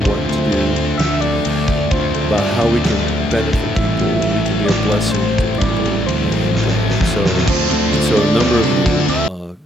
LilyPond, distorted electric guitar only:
\new Staff \with { instrumentName = "Distorted electric guitar" } { \time 4/4 \key d \minor \tempo 4 = 129 <d a d'>1 | <d a d'>1 | <a, e a>1 | <a, e a>1 |
<d a d'>8 <a d'>8 <d a d'>8 <a d'>8 <d a d'>4 <d a d'>8 <a d'>8 | }